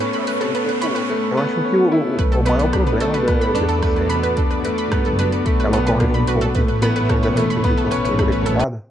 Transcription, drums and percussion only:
0.00 closed hi-hat soft
0.13 closed hi-hat soft
0.27 closed hi-hat medium
0.41 closed hi-hat soft
0.55 closed hi-hat soft
0.69 closed hi-hat soft
0.82 closed hi-hat medium
0.96 closed hi-hat soft
2.19 kick loud
2.19 closed hi-hat soft
2.33 closed hi-hat soft
2.46 closed hi-hat medium
2.59 closed hi-hat soft
2.73 kick loud
2.73 cross-stick medium
2.73 closed hi-hat soft
2.87 closed hi-hat soft
3.00 closed hi-hat medium
3.14 closed hi-hat soft
3.28 kick loud
3.28 closed hi-hat soft
3.42 closed hi-hat soft
3.55 closed hi-hat medium
3.69 closed hi-hat soft
3.83 kick loud
3.83 cross-stick medium
3.83 closed hi-hat soft
3.96 closed hi-hat soft
4.10 closed hi-hat medium
4.24 closed hi-hat soft
4.37 kick loud
4.37 closed hi-hat soft
4.51 closed hi-hat soft
4.65 closed hi-hat medium
4.78 closed hi-hat soft
4.92 kick loud
4.92 cross-stick loud
4.92 closed hi-hat soft
5.05 closed hi-hat soft
5.19 closed hi-hat medium
5.32 closed hi-hat soft
5.46 kick loud
5.46 closed hi-hat soft
5.60 closed hi-hat soft
5.73 closed hi-hat medium
5.87 closed hi-hat soft
6.00 kick loud
6.00 cross-stick medium
6.00 closed hi-hat soft
6.14 closed hi-hat soft
6.27 closed hi-hat medium
6.41 closed hi-hat soft
6.55 kick loud
6.55 closed hi-hat soft
6.68 closed hi-hat soft
6.82 closed hi-hat medium
6.96 closed hi-hat soft
7.10 kick loud
7.10 cross-stick loud
7.10 closed hi-hat soft
7.23 closed hi-hat soft
7.37 closed hi-hat medium
7.51 closed hi-hat soft
7.64 kick loud
7.64 closed hi-hat soft
7.78 closed hi-hat soft
7.92 closed hi-hat medium
8.05 closed hi-hat soft
8.19 kick loud
8.19 cross-stick loud
8.19 closed hi-hat soft
8.33 closed hi-hat soft
8.46 closed hi-hat medium
8.60 closed hi-hat soft

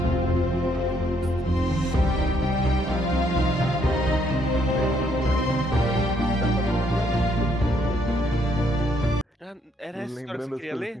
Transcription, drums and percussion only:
0.05 taiko loud
1.47 taiko medium
1.71 taiko mid medium
1.94 taiko loud
3.37 taiko medium
3.61 taiko mid medium
3.84 taiko loud
5.25 taiko medium
5.49 taiko mid medium
5.72 taiko loud
7.14 taiko medium
7.38 taiko mid medium
7.61 taiko loud
9.03 taiko medium

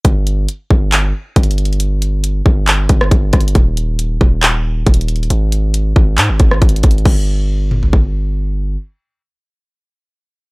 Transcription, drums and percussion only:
0.05 kick loud
0.05 closed hi-hat medium
0.27 closed hi-hat medium
0.49 closed hi-hat medium
0.71 kick loud
0.92 clap loud
0.92 closed hi-hat medium
1.36 kick loud
1.36 closed hi-hat medium
1.43 closed hi-hat medium
1.51 closed hi-hat medium
1.58 closed hi-hat medium
1.65 closed hi-hat soft
1.73 closed hi-hat soft
1.80 closed hi-hat medium
2.02 closed hi-hat medium
2.24 closed hi-hat medium
2.46 kick loud
2.67 clap loud
2.67 closed hi-hat medium
2.89 kick loud
2.89 closed hi-hat medium
3.01 cross-stick loud
3.11 kick loud
3.11 closed hi-hat medium
3.33 kick loud
3.33 cross-stick medium
3.33 closed hi-hat soft
3.33 open hi-hat medium
3.41 closed hi-hat medium
3.48 closed hi-hat medium
3.55 kick loud
3.55 closed hi-hat medium
3.77 closed hi-hat medium
3.99 closed hi-hat medium
4.21 kick loud
4.43 clap loud
4.43 closed hi-hat medium
4.87 kick loud
4.87 closed hi-hat medium
4.94 closed hi-hat medium
5.01 closed hi-hat medium
5.08 closed hi-hat medium
5.16 closed hi-hat soft
5.23 closed hi-hat soft
5.30 closed hi-hat medium
5.52 closed hi-hat medium
5.74 closed hi-hat medium
5.96 kick loud
6.18 clap loud
6.18 closed hi-hat medium
6.40 kick loud
6.40 closed hi-hat medium
6.51 cross-stick medium
6.62 kick loud
6.62 closed hi-hat medium
6.69 closed hi-hat medium
6.76 closed hi-hat medium
6.83 kick loud
6.83 closed hi-hat medium
6.83 open hi-hat medium
6.91 closed hi-hat medium
6.98 closed hi-hat soft
7.05 kick loud
7.05 crash medium
7.71 mid tom medium
7.83 floor tom medium
7.93 kick medium

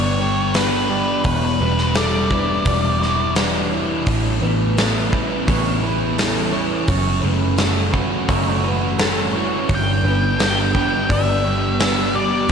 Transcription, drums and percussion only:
0.54 snare loud
0.54 open hi-hat medium
1.24 kick loud
1.24 open hi-hat medium
1.78 snare soft
1.95 snare loud
1.95 open hi-hat medium
2.31 kick medium
2.65 kick loud
2.65 open hi-hat medium
3.03 snare soft
3.35 snare loud
3.35 open hi-hat soft
4.06 kick loud
4.06 open hi-hat medium
4.78 snare loud
4.78 open hi-hat soft
5.13 kick medium
5.48 kick loud
5.48 open hi-hat medium
6.18 snare loud
6.18 open hi-hat medium
6.88 kick loud
6.88 open hi-hat medium
7.58 snare loud
7.58 open hi-hat medium
7.94 kick medium
8.29 kick loud
8.29 open hi-hat medium
8.99 snare loud
8.99 open hi-hat soft
9.69 kick loud
9.69 open hi-hat soft
10.39 snare loud
10.39 open hi-hat medium
10.75 kick medium
11.10 kick loud
11.10 open hi-hat soft
11.80 snare loud
11.80 open hi-hat medium

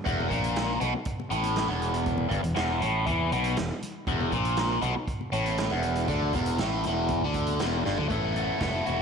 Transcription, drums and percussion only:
0.06 kick loud
0.06 closed hi-hat medium
0.20 high conga medium
0.20 low conga medium
0.31 kick medium
0.31 closed hi-hat medium
0.31 high conga medium
0.44 closed hi-hat medium
0.56 snare loud
0.56 closed hi-hat medium
0.81 closed hi-hat medium
0.81 low conga medium
1.05 kick loud
1.05 closed hi-hat medium
1.20 high conga medium
1.31 closed hi-hat medium
1.43 closed hi-hat medium
1.43 high conga medium
1.56 snare loud
1.56 closed hi-hat medium
1.56 high conga medium
1.80 closed hi-hat medium
1.80 low conga medium
1.94 closed hi-hat medium
2.06 kick loud
2.06 closed hi-hat medium
2.18 high conga medium
2.18 low conga medium
2.30 kick medium
2.30 closed hi-hat medium
2.30 high conga medium
2.44 closed hi-hat medium
2.56 snare loud
2.56 closed hi-hat medium
2.81 closed hi-hat medium
2.81 low conga medium
3.07 kick loud
3.07 closed hi-hat medium
3.20 high conga medium
3.32 closed hi-hat medium
3.44 closed hi-hat medium
3.44 high conga medium
3.56 snare loud
3.56 closed hi-hat medium
3.56 high conga medium
3.82 closed hi-hat medium
3.82 low conga medium
4.07 kick loud
4.07 closed hi-hat medium
4.21 high conga medium
4.21 low conga medium
4.32 kick medium
4.32 closed hi-hat medium
4.32 high conga medium
4.45 closed hi-hat medium
4.57 snare loud
4.57 closed hi-hat medium
4.82 closed hi-hat medium
4.82 low conga medium
5.08 kick loud
5.08 closed hi-hat medium
5.21 high conga medium
5.33 closed hi-hat medium
5.46 closed hi-hat medium
5.46 high conga medium
5.58 snare loud
5.58 closed hi-hat medium
5.58 high conga medium
5.83 closed hi-hat medium
5.83 low conga medium
5.95 closed hi-hat medium
6.08 kick loud
6.08 closed hi-hat medium
6.22 low conga medium
6.33 kick medium
6.33 closed hi-hat medium
6.33 high conga medium
6.46 closed hi-hat medium
6.58 snare loud
6.58 closed hi-hat medium
6.83 closed hi-hat medium
7.08 kick loud
7.08 closed hi-hat medium
7.34 kick medium
7.34 closed hi-hat medium
7.47 closed hi-hat medium
7.47 high conga medium
7.59 snare loud
7.59 closed hi-hat medium
7.59 high conga medium
7.85 snare medium
7.85 low conga medium
7.97 floor tom medium
8.10 kick loud
8.10 closed hi-hat medium
8.36 closed hi-hat medium
8.60 kick loud
8.60 snare loud
8.60 closed hi-hat medium
8.86 closed hi-hat medium
8.86 high conga medium
8.86 low conga medium

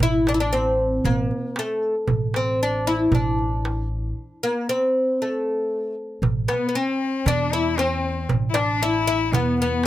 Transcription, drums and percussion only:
0.00 darbuka dum medium
0.27 darbuka tek medium
0.40 darbuka ka soft
0.79 darbuka ka soft
1.05 darbuka dum medium
1.31 darbuka ka soft
1.56 darbuka tek medium
2.08 darbuka dum medium
2.34 darbuka tek medium
2.47 darbuka ka soft
3.12 darbuka dum medium
3.39 darbuka ka soft
3.65 darbuka tek medium
6.23 darbuka dum medium
6.49 darbuka tek medium
6.87 darbuka ka soft
7.26 darbuka dum medium
7.40 darbuka ka soft
7.52 darbuka ka soft
7.78 darbuka tek medium
8.29 darbuka dum medium
8.55 darbuka tek medium
8.94 darbuka ka soft
9.33 darbuka dum medium
9.46 darbuka ka soft
9.59 darbuka ka soft
9.83 darbuka tek medium

